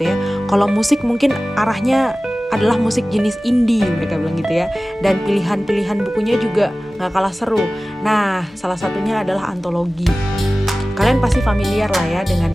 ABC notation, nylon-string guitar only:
X:1
M:4/4
L:1/8
Q:1/4=96
K:G
V:1 name="Nylon-string guitar"
[G,,D,G,B,DB]2 G,, [G,,D,G,] [G,,D,G,B,DB]2 [G,,D,G,] [G,,D,G,] | [G,,D,G,B,DB]2 G,, [G,,D,G,] [G,,D,G,B,DB]2 [G,,D,G,] z | [D,A,DFA]2 D, [D,A,] [D,A,DFA]2 [D,A,] z | [D,A,DFA]2 A, [D,A,] [D,A,DFA]2 [D,A,] z |
[G,,D,G,B,DG] [G,B,DG] [G,B,DG] [G,B,DG]2 [G,B,DG] [G,B,DG]2 |]